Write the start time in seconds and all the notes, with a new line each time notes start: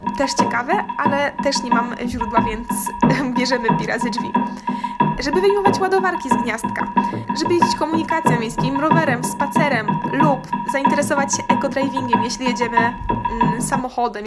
0.06 taiko high, high woodblock
0.23 taiko high, high woodblock
0.38 taiko, taiko low-mid, taiko high, high woodblock
0.56 taiko high
0.72 taiko high, high woodblock
0.89 taiko high, high woodblock
1.05 taiko low-mid, taiko high, high woodblock
1.22 taiko high
1.39 taiko high, high woodblock
1.55 taiko high, high woodblock
1.71 taiko, taiko high, high woodblock
1.89 taiko high
2.04 taiko high
2.21 taiko high, high woodblock
2.37 taiko low-mid, taiko high, high woodblock
2.54 taiko high
2.69 taiko high, high woodblock
2.86 taiko high, high woodblock
3.02 taiko, taiko mid, taiko high, high woodblock
3.20 taiko high
3.36 taiko high, high woodblock
3.52 taiko high, high woodblock
3.68 taiko mid, taiko high, high woodblock
3.86 taiko high
4.01 taiko high, high woodblock
4.17 taiko high, high woodblock
4.34 taiko, taiko high, high woodblock
4.52 taiko high
4.67 taiko high, high woodblock
4.83 taiko high, high woodblock
5.00 taiko mid, taiko high, high woodblock
5.17 taiko high
5.33 taiko high, high woodblock
5.49 taiko high, high woodblock
5.65 taiko, taiko low-mid, taiko high, high woodblock
5.83 taiko high
5.98 taiko high, high woodblock
6.15 taiko high, high woodblock
6.31 taiko low-mid, taiko high, high woodblock
6.48 taiko high
6.63 taiko low-mid, taiko high, high woodblock
6.80 taiko low-mid, taiko high, high woodblock
6.96 taiko, taiko high, high woodblock
7.13 taiko low-mid
7.29 taiko high, high woodblock
7.45 taiko low-mid, taiko high, high woodblock
7.61 taiko low-mid, taiko high, high woodblock
7.78 taiko high
7.93 taiko low-mid, taiko high, high woodblock
8.10 taiko high, high woodblock
8.25 taiko, taiko low-mid, taiko mid, taiko high, high woodblock
8.43 taiko high
8.58 taiko low-mid, taiko mid, taiko high, high woodblock
8.75 taiko high, high woodblock
8.90 taiko low-mid, taiko mid, taiko high, high woodblock
9.06 taiko low-mid, taiko mid, taiko high
9.23 taiko, taiko high, high woodblock
9.40 taiko high, high woodblock
9.55 taiko, taiko low-mid, taiko mid, taiko high, high woodblock
9.71 taiko low-mid, taiko mid, taiko high
9.88 taiko low-mid, taiko mid, taiko high, high woodblock
10.04 taiko low-mid, taiko mid, taiko high, high woodblock
10.20 taiko low-mid, taiko mid, taiko high, high woodblock
10.37 taiko high
10.53 taiko high, high woodblock
10.68 taiko high, high woodblock
10.84 taiko low-mid, taiko high, high woodblock
11.01 taiko low-mid, taiko high
11.17 taiko low-mid, taiko high, high woodblock
11.33 taiko low-mid, taiko high, high woodblock
11.49 taiko low-mid, taiko high, high woodblock
11.66 taiko low-mid, taiko high
11.81 taiko low-mid, taiko high, high woodblock
11.96 taiko low-mid, taiko high, high woodblock
12.13 taiko low-mid, taiko high, high woodblock
12.31 taiko high
12.46 taiko high, high woodblock
12.61 taiko low-mid, taiko high, high woodblock
12.77 taiko low-mid, taiko high, high woodblock
12.95 taiko high
13.09 taiko low-mid, taiko high, high woodblock
13.25 taiko high, high woodblock
13.41 taiko mid, taiko high, high woodblock
13.59 taiko mid, taiko high
13.73 taiko mid, taiko high, high woodblock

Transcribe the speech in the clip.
Też ciekawe, ale też nie mam źródła, więc bierzemy pi razy drzwi żeby wyjmować ładowarki z gniazdka, żeby jeździć komunikacją miejską, rowerem, spacerem lub zainteresować się eco-drivingiem, jeśli jedziemy mm, samochodem.